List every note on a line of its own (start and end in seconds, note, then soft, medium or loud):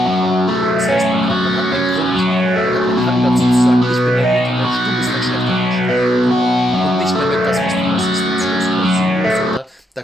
0.00 2.14 F#3 medium
0.00 1.29 F#4 medium
0.05 2.14 F#2 medium
0.48 2.55 A3 medium
0.88 1.71 C#4 medium
1.30 4.64 F#4 medium
1.72 2.97 C#4 medium
2.15 5.47 F#3 medium
2.56 2.97 A3 medium
2.97 3.38 B2 medium
3.39 5.47 B2 medium
3.82 5.88 B3 medium
4.23 5.06 D#4 medium
4.65 6.31 F#4 medium
5.07 6.73 D#4 medium
5.48 8.82 F#3 medium
5.89 6.72 B3 medium
6.31 7.97 F#4 medium
6.73 8.81 F#2 medium
7.15 9.23 A3 medium
7.56 8.40 C#4 medium
7.98 9.57 F#4 medium
8.41 9.57 C#4 medium
8.83 9.57 F#3 medium
9.24 9.57 A3 medium